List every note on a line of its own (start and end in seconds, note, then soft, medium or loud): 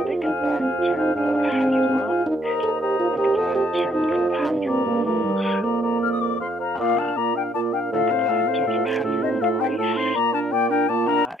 0.04 0.37 F2 medium
0.04 0.16 G4 medium
0.14 0.22 F4 medium
0.23 0.31 D#4 medium
0.23 0.59 C5 soft
0.23 0.59 F5 soft
0.23 0.59 G#5 soft
0.41 0.74 F2 soft
0.41 0.59 D4 medium
0.59 0.68 C4 medium
0.59 0.96 C5 soft
0.59 0.95 F5 soft
0.59 0.96 G#5 soft
0.78 1.10 F2 medium
0.78 0.96 F4 medium
0.96 1.14 D#4 medium
0.96 1.14 C5 soft
0.96 1.15 F5 soft
0.96 1.14 G#5 soft
1.15 1.48 G#2 medium
1.15 1.51 D4 medium
1.15 1.33 C5 soft
1.15 1.33 F5 soft
1.15 1.33 G#5 soft
1.34 1.70 C5 soft
1.34 1.70 F5 medium
1.34 1.70 G#5 soft
1.52 1.85 G#2 soft
1.52 1.88 C4 medium
1.71 2.07 C5 soft
1.71 2.07 F5 soft
1.71 2.06 G#5 soft
1.89 2.22 G#2 medium
1.89 1.98 C4 medium
2.07 2.26 F4 medium
2.07 2.26 C5 soft
2.07 2.26 F5 soft
2.07 2.25 G#5 soft
2.26 2.59 D#2 medium
2.26 2.34 D#4 medium
2.44 2.63 A#4 medium
2.44 2.80 C5 soft
2.44 2.81 D#5 soft
2.44 2.80 A#5 soft
2.63 2.96 D#2 soft
2.63 2.71 A4 medium
2.81 2.99 G4 medium
2.81 3.17 C5 soft
2.81 3.17 D#5 soft
2.81 3.17 A#5 soft
3.00 3.32 D#2 medium
3.00 3.08 F4 medium
3.17 3.37 G4 medium
3.17 3.36 C5 soft
3.17 3.36 D#5 soft
3.17 3.36 A#5 soft
3.36 3.70 F2 medium
3.36 3.54 A4 medium
3.36 3.55 C5 soft
3.36 3.55 D#5 medium
3.36 3.54 A5 soft
3.55 3.63 G4 medium
3.55 3.92 C5 soft
3.55 3.91 D#5 soft
3.55 3.92 A5 soft
3.74 4.07 F2 soft
3.74 3.82 F4 medium
3.92 4.13 D#4 medium
3.92 4.29 C5 soft
3.92 4.29 D#5 soft
3.92 4.29 A5 soft
4.11 4.44 F2 medium
4.11 4.30 F4 medium
4.29 4.48 C5 soft
4.29 4.48 D#5 soft
4.29 4.48 A5 soft
4.39 4.50 D4 medium
4.48 4.82 G2 medium
4.48 4.60 D#4 medium
4.59 4.68 D4 medium
4.67 4.85 C4 medium
4.67 5.04 A#4 soft
4.67 5.04 D5 soft
4.67 5.04 A#5 soft
4.86 5.20 G2 soft
4.86 5.04 A#3 medium
5.05 5.23 A3 medium
5.05 5.43 A#4 soft
5.05 5.43 D5 soft
5.05 5.43 A#5 soft
5.24 5.58 G2 soft
5.24 5.64 G3 soft
5.43 5.62 A#4 soft
5.43 5.62 D5 soft
5.43 5.63 A#5 soft
5.63 5.97 F2 soft
5.63 6.40 A#3 soft
5.63 5.82 A#4 soft
5.63 5.82 D5 soft
5.63 5.82 A#5 soft
5.83 6.20 A#4 soft
5.83 6.21 D5 soft
5.83 5.98 A#5 soft
6.02 6.36 F2 soft
6.02 6.11 F6 soft
6.12 6.22 D#6 soft
6.20 6.40 A#4 soft
6.20 6.40 D5 soft
6.20 6.40 D6 soft
6.40 6.75 F2 soft
6.40 6.59 C5 soft
6.40 6.60 F5 soft
6.40 6.47 C6 soft
6.59 6.79 C5 soft
6.59 6.79 F5 soft
6.59 6.79 A#5 soft
6.79 7.13 A#2 medium
6.79 7.00 A#3 soft
6.79 7.00 F4 soft
6.79 7.00 D5 soft
6.79 7.00 F5 medium
6.98 7.19 D4 soft
6.98 7.19 A#4 soft
6.98 7.18 F5 soft
6.98 7.19 A5 medium
7.17 7.50 A#2 soft
7.17 7.37 A#3 soft
7.17 7.37 F4 soft
7.17 7.37 D5 soft
7.17 7.36 A#5 medium
7.35 7.54 D4 soft
7.35 7.53 A#4 soft
7.35 7.54 F5 soft
7.35 7.43 G5 medium
7.54 7.88 A#2 soft
7.54 7.75 A#3 soft
7.54 7.75 F4 soft
7.54 7.75 D5 soft
7.54 7.60 A5 medium
7.73 7.92 D4 soft
7.73 7.90 A#4 soft
7.73 7.92 F5 soft
7.73 7.79 G5 soft
7.91 8.25 A2 medium
7.91 8.12 A3 soft
7.91 8.12 F4 soft
7.91 8.13 A4 soft
7.91 8.84 F5 medium
8.10 8.31 C4 soft
8.10 8.31 A4 soft
8.10 8.30 C5 soft
8.29 8.62 A2 soft
8.29 8.50 A3 soft
8.29 8.50 F4 soft
8.29 8.49 A4 soft
8.48 8.67 C4 soft
8.48 8.67 A4 soft
8.48 8.67 C5 soft
8.67 9.00 A2 medium
8.67 8.87 A3 soft
8.67 8.88 F4 soft
8.67 8.87 A4 soft
8.85 9.03 C4 soft
8.85 9.03 A4 soft
8.85 9.03 C5 soft
9.04 9.37 A2 medium
9.04 9.24 A3 soft
9.04 9.23 F4 soft
9.04 9.24 A4 soft
9.22 9.43 C4 soft
9.22 9.42 D#4 soft
9.22 9.43 C5 soft
9.22 9.29 D#5 medium
9.40 9.74 A2 medium
9.40 9.62 A3 soft
9.40 9.61 F4 soft
9.40 9.62 A4 soft
9.40 9.48 F5 medium
9.59 9.78 C4 soft
9.59 9.77 D#4 soft
9.59 9.77 C5 soft
9.59 9.66 G5 medium
9.78 10.11 A2 soft
9.78 9.98 A3 soft
9.78 9.98 F4 soft
9.78 9.98 A4 soft
9.78 9.96 A5 medium
9.96 10.15 C4 soft
9.96 10.15 D#4 soft
9.96 10.15 C5 soft
9.96 10.16 C6 medium
10.15 10.48 A#2 medium
10.15 10.35 A#3 soft
10.15 10.34 F4 soft
10.15 10.36 D5 medium
10.15 10.33 A#5 medium
10.33 10.53 D4 soft
10.33 10.54 D4 soft
10.33 10.54 A#4 medium
10.33 10.39 A5 medium
10.51 10.85 A#2 medium
10.51 10.72 A#3 soft
10.51 10.72 F4 medium
10.51 10.72 D5 soft
10.51 10.70 G5 medium
10.70 10.89 D4 soft
10.70 10.88 A#4 soft
10.70 10.90 G5 medium
10.89 11.22 A#2 medium
10.89 11.09 A#3 soft
10.89 11.09 F4 soft
10.89 11.10 D5 soft
10.89 11.09 A5 medium
11.07 11.25 D4 medium
11.07 11.25 D4 soft
11.07 11.25 A#4 medium
11.07 11.25 A#5 medium